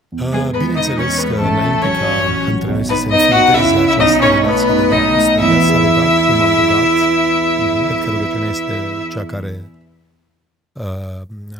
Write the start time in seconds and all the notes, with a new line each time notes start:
0.12 E2
0.32 G#3 B3 G#4
0.54 G#3 B3 B4
0.74 B3 D#4 D#5
0.98 E2 C#4 C#5
1.18 G#3 B3 B4
1.39 A1 A3 A4
1.62 C#4
1.82 F#3 C#4 C#5
2.04 C#4
2.26 A1
2.47 F#3
2.68 B1
2.89 B3 D#4 B4
3.10 B3 D#4 D#5
3.32 D#4 F#4 F#5
3.54 C#2 E4 E5
3.76 C#4 E4
3.88 E4 E5
3.98 B1 D#4 D#5
4.21 C#4 D#4 C#5
4.44 A3 B3 B4
4.69 D#4
4.91 B1 D#4 D#5
5.17 A3
5.40 E2 E4 E5
5.48 E3
5.55 B3
5.62 E4
5.69 G#4
5.76 E5